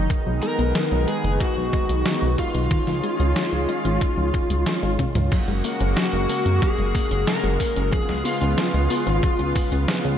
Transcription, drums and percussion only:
0.10 kick loud
0.10 closed hi-hat medium
0.43 closed hi-hat medium
0.59 closed hi-hat medium
0.75 snare loud
0.75 closed hi-hat medium
1.08 closed hi-hat medium
1.24 closed hi-hat medium
1.40 kick loud
1.40 closed hi-hat medium
1.73 kick medium
1.73 closed hi-hat medium
1.89 closed hi-hat medium
2.06 snare loud
2.06 closed hi-hat medium
2.38 kick medium
2.38 closed hi-hat medium
2.55 closed hi-hat medium
2.71 kick loud
2.71 closed hi-hat medium
2.87 snare soft
3.04 closed hi-hat medium
3.20 closed hi-hat medium
3.36 snare loud
3.36 closed hi-hat medium
3.69 closed hi-hat medium
3.85 closed hi-hat medium
4.01 kick loud
4.01 closed hi-hat medium
4.34 kick loud
4.34 closed hi-hat medium
4.50 closed hi-hat medium
4.66 snare loud
4.66 closed hi-hat medium
4.99 kick medium
4.99 closed hi-hat medium
4.99 high tom medium
5.15 closed hi-hat medium
5.15 mid tom medium
5.32 kick loud
5.32 closed hi-hat medium
5.32 crash loud
5.32 shaker soft
5.48 closed hi-hat soft
5.64 open hi-hat medium
5.64 shaker medium
5.81 closed hi-hat medium
5.81 shaker soft
5.97 snare loud
5.97 closed hi-hat medium
5.97 shaker soft
6.13 closed hi-hat soft
6.29 open hi-hat medium
6.29 shaker medium
6.46 closed hi-hat medium
6.46 shaker soft
6.62 kick loud
6.62 closed hi-hat medium
6.62 shaker soft
6.78 closed hi-hat soft
6.95 kick loud
6.95 open hi-hat medium
6.95 shaker medium
7.11 closed hi-hat medium
7.11 shaker soft
7.27 snare loud
7.27 closed hi-hat medium
7.27 shaker soft
7.44 closed hi-hat soft
7.60 kick medium
7.60 open hi-hat medium
7.60 shaker medium
7.76 closed hi-hat medium
7.76 shaker soft
7.93 kick loud
7.93 closed hi-hat medium
7.93 shaker soft
8.09 snare soft
8.09 closed hi-hat soft
8.25 open hi-hat medium
8.25 shaker medium
8.42 closed hi-hat medium
8.42 shaker soft
8.58 snare loud
8.58 closed hi-hat medium
8.58 shaker soft
8.74 closed hi-hat soft
8.90 open hi-hat medium
8.90 shaker medium
9.07 closed hi-hat medium
9.07 shaker soft
9.23 kick loud
9.23 closed hi-hat medium
9.23 shaker soft
9.39 closed hi-hat soft
9.56 kick loud
9.56 open hi-hat medium
9.56 shaker medium
9.72 closed hi-hat medium
9.72 shaker soft
9.88 snare loud
9.88 closed hi-hat medium
9.88 shaker soft
10.05 closed hi-hat soft

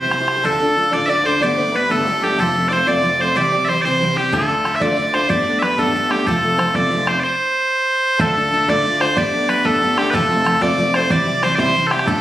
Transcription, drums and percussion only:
0.11 bodhran medium
0.28 bodhran medium
4.33 bodhran medium
4.65 bodhran medium
4.73 bodhran soft
4.81 bodhran medium
4.97 bodhran soft
5.14 bodhran medium
5.30 bodhran medium
5.62 bodhran medium
5.71 bodhran soft
5.79 bodhran medium
5.87 bodhran soft
5.94 bodhran soft
6.11 bodhran medium
6.27 bodhran medium
6.59 bodhran medium
6.67 bodhran soft
6.75 bodhran medium
6.83 bodhran soft
6.91 bodhran soft
7.07 bodhran medium
8.20 bodhran loud
8.60 bodhran soft
8.68 bodhran medium
8.77 bodhran soft
8.85 bodhran soft
9.01 bodhran medium
9.17 bodhran medium
9.49 bodhran medium
9.65 bodhran medium
9.73 bodhran soft
9.81 bodhran soft
9.98 bodhran medium
10.14 bodhran medium
10.46 bodhran medium
10.54 bodhran soft
10.62 bodhran loud
10.70 bodhran soft
10.78 bodhran soft
10.94 bodhran medium
11.10 bodhran medium
11.43 bodhran medium
11.51 bodhran soft
11.58 bodhran medium
11.67 bodhran soft
11.75 bodhran soft
11.91 bodhran medium
11.99 bodhran medium
12.07 bodhran medium

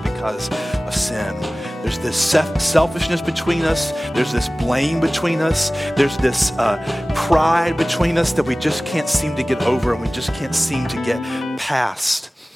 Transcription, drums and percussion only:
0.05 kick medium
0.05 closed hi-hat medium
0.28 closed hi-hat medium
0.51 snare loud
0.51 closed hi-hat loud
0.74 kick loud
0.74 closed hi-hat medium
0.96 kick medium
0.96 closed hi-hat medium
1.19 closed hi-hat medium
1.42 snare loud
1.42 closed hi-hat medium
1.65 open hi-hat medium
1.87 kick medium
1.87 closed hi-hat medium
2.10 closed hi-hat medium
2.33 snare loud
2.33 closed hi-hat medium
2.55 kick loud
2.55 closed hi-hat medium
2.78 kick medium
2.78 snare soft
2.78 closed hi-hat medium
3.01 kick medium
3.01 closed hi-hat medium
3.25 snare medium
3.47 snare medium
3.59 snare medium
3.69 kick medium
3.69 closed hi-hat medium
3.92 closed hi-hat medium
4.15 snare loud
4.15 closed hi-hat loud
4.37 kick loud
4.37 closed hi-hat medium
4.60 kick medium
4.60 closed hi-hat medium
4.83 closed hi-hat medium
5.05 snare medium
5.05 closed hi-hat medium
5.28 open hi-hat medium
5.51 kick medium
5.51 closed hi-hat medium
5.74 closed hi-hat medium
5.96 snare loud
5.96 closed hi-hat medium
6.19 kick loud
6.19 closed hi-hat medium
6.42 kick medium
6.42 closed hi-hat medium
6.64 closed hi-hat medium
6.87 snare loud
6.87 closed hi-hat medium
7.10 kick medium
7.10 open hi-hat medium
7.32 kick loud
7.32 closed hi-hat medium
7.55 closed hi-hat medium
7.78 snare loud
7.78 closed hi-hat medium
8.01 kick medium
8.01 closed hi-hat medium
8.23 kick medium
8.23 snare soft
8.23 closed hi-hat medium
8.46 closed hi-hat medium
8.68 snare medium
8.68 closed hi-hat medium
8.92 open hi-hat medium
9.14 kick loud
9.14 closed hi-hat loud
9.37 closed hi-hat medium
9.60 snare loud
9.60 closed hi-hat loud
9.83 kick loud
9.83 closed hi-hat medium
10.06 kick medium
10.06 closed hi-hat medium
10.28 kick loud
10.28 closed hi-hat medium
10.51 snare medium
10.73 mid tom medium
10.85 floor tom medium

